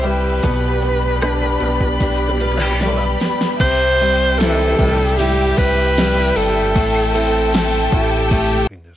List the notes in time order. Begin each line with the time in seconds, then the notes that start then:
Already playing: C2 C3 G3 C4 E4 G4 E5 G5
0.03 G3 B4, closed hi-hat
0.43 B1 B2 B3 B4 D5 B5, kick, closed hi-hat
0.82 B3 D4, closed hi-hat
1.02 closed hi-hat
1.21 D4, cross-stick, closed hi-hat
1.60 B1 B3, closed hi-hat
1.80 kick, closed hi-hat
2.00 B1 D4 G4, kick, closed hi-hat
2.40 B3 F4, closed hi-hat
2.61 G4
2.80 G3 D4 G4 B4, snare, closed hi-hat
3.20 B3, snare, closed hi-hat
3.41 snare
3.60 C2 C3 G4 C5 E5 G5, kick, crash, ride, tambourine
3.99 G3 C4, ride, tambourine
4.39 E4 A4, snare, ride, tambourine
4.79 C2 G3, kick, ride, tambourine
5.17 G3 E4 G4, ride
5.57 C2 B4, kick, ride, tambourine
5.96 G3 E4, snare, ride, tambourine
6.36 G1 A4, ride, tambourine
6.75 A1 A2 A3 A4, kick, ride, tambourine
7.14 C4 E4 A4, ride
7.53 A3 A4, snare, ride, tambourine
7.92 A1 E4 G4, kick, ride, tambourine
8.31 A3, kick, ride